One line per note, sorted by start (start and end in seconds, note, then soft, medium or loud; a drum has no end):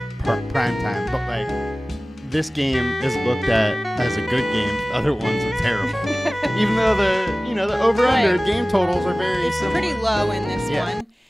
0.00 0.23 B1 medium
0.10 ride soft
0.23 0.64 G#1 medium
0.23 0.48 D#3 medium
0.23 0.49 G#3 soft
0.23 0.49 C#4 soft
0.23 0.49 F#4 soft
0.23 0.38 G#4 medium
0.23 0.49 B4 medium
0.23 ride medium
0.55 0.92 A#4 medium
0.65 1.05 A#1 medium
0.65 0.90 C#3 medium
0.65 0.90 F#3 medium
0.65 0.91 B3 medium
0.65 0.91 E4 medium
0.65 0.91 A#4 medium
0.65 hi-hat pedal soft
0.65 ride medium
0.93 1.10 G#4 medium
0.93 ride soft
1.05 1.47 B1 medium
1.05 1.35 F#4 medium
1.05 ride medium
1.36 1.74 G#4 medium
1.47 1.88 C#2 medium
1.47 2.64 G#3 soft
1.47 2.64 C#4 soft
1.47 2.64 D#4 soft
1.47 2.64 F#4 soft
1.47 2.65 B4 medium
1.47 ride medium
1.89 2.30 D2 medium
1.89 hi-hat pedal soft
1.89 ride soft
2.17 ride soft
2.32 2.71 D#2 medium
2.32 hi-hat pedal soft
2.32 ride medium
2.58 ride soft
2.71 3.12 E2 medium
2.71 3.04 G4 medium
2.71 ride medium
3.00 3.42 A4 medium
3.00 snare soft
3.13 3.54 F#2 medium
3.13 3.78 D3 medium
3.13 3.78 C#4 soft
3.13 3.78 G4 soft
3.13 3.78 A4 medium
3.13 3.78 F#5 soft
3.13 hi-hat pedal soft
3.13 ride soft
3.41 3.81 G4 medium
3.41 ride soft
3.55 3.95 A2 medium
3.55 ride soft
3.84 3.97 F#4 medium
3.96 4.37 E2 medium
3.96 4.22 E3 medium
3.96 4.22 A3 medium
3.96 4.22 D4 soft
3.96 4.22 G4 medium
3.96 4.23 B4 medium
3.96 ride medium
4.00 4.24 G4 medium
4.27 5.05 B4 medium
4.37 4.78 D2 medium
4.37 4.63 E3 medium
4.37 4.63 A3 soft
4.37 4.63 D4 medium
4.37 4.63 G4 medium
4.37 4.63 B4 medium
4.37 hi-hat pedal soft
4.37 ride medium
4.52 snare soft
4.65 snare soft
4.79 5.19 C#2 medium
4.79 ride soft
5.20 5.60 B1 medium
5.20 5.46 D3 medium
5.20 5.46 G3 medium
5.20 5.46 C#4 medium
5.20 5.46 F#4 soft
5.20 5.46 A4 medium
5.20 ride medium
5.24 5.54 A4 medium
5.52 5.92 B4 medium
5.61 6.02 A1 medium
5.61 hi-hat pedal medium
5.61 ride medium
5.89 ride soft
5.93 6.05 C#5 medium
6.02 6.44 G1 medium
6.02 6.27 D3 medium
6.02 6.27 G3 soft
6.02 6.28 C#4 soft
6.02 6.28 F#4 soft
6.02 6.28 A4 medium
6.02 ride soft
6.07 6.34 D5 medium
6.33 7.56 B4 medium
6.44 6.84 B1 medium
6.44 6.69 E3 medium
6.44 6.69 A3 soft
6.44 6.69 D4 soft
6.44 6.70 G4 soft
6.44 6.70 B4 medium
6.44 ride medium
6.85 7.11 C#2 medium
6.85 hi-hat pedal soft
6.85 ride medium
7.13 snare soft
7.13 ride soft
7.26 7.67 D2 medium
7.26 7.51 E3 soft
7.26 7.52 A3 soft
7.26 7.52 D4 soft
7.26 7.52 G4 soft
7.26 7.52 D5 soft
7.26 ride soft
7.68 8.09 C#2 medium
7.68 7.96 G#4 medium
7.68 ride medium
7.95 8.36 A#4 medium
7.95 snare medium
7.95 ride medium
8.10 8.24 G#2 medium
8.10 8.73 E3 medium
8.10 8.73 A#3 soft
8.10 8.74 D#4 soft
8.10 8.74 G#4 medium
8.10 8.74 C#5 medium
8.10 hi-hat pedal soft
8.24 8.37 E2 soft
8.37 8.51 C#2 medium
8.37 8.76 G#4 medium
8.37 ride soft
8.51 8.92 F#2 medium
8.51 ride medium
8.81 8.93 F#4 medium
8.93 9.32 E2 medium
8.93 9.17 C#3 soft
8.93 9.17 F#3 soft
8.93 9.18 B3 soft
8.93 9.18 E4 soft
8.93 9.23 G#4 medium
8.93 9.18 A#4 medium
8.93 ride medium
9.22 10.03 B4 medium
9.33 9.73 D#2 medium
9.33 ride soft
9.60 9.74 D#3 medium
9.60 9.74 G#3 soft
9.60 9.75 C#4 medium
9.60 9.74 F#4 medium
9.60 9.74 B4 medium
9.60 snare soft
9.73 10.14 C#2 medium
9.73 hi-hat pedal medium
9.73 ride medium
10.14 10.55 G#1 medium
10.14 10.40 E3 medium
10.14 10.40 A3 medium
10.14 10.40 D4 medium
10.14 10.41 G4 medium
10.14 10.47 G#4 medium
10.14 10.41 C5 medium
10.14 ride medium
10.42 10.79 D#3 medium
10.42 10.79 G#3 soft
10.42 10.79 B3 medium
10.42 10.79 C#4 soft
10.42 10.79 F#4 soft
10.42 10.85 A#4 medium
10.42 kick medium
10.42 ride medium
10.56 10.97 A#1 medium
10.56 hi-hat pedal medium
10.72 snare soft
10.86 11.01 G#4 medium
10.86 snare soft
10.86 ride soft
10.97 11.01 B1 medium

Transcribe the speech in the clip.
pr- prime time, but like this game is looked at as a good game. The other ones are terrible, even though the you know the over under right. game totals are very it's similar. pretty low in this yeah. one,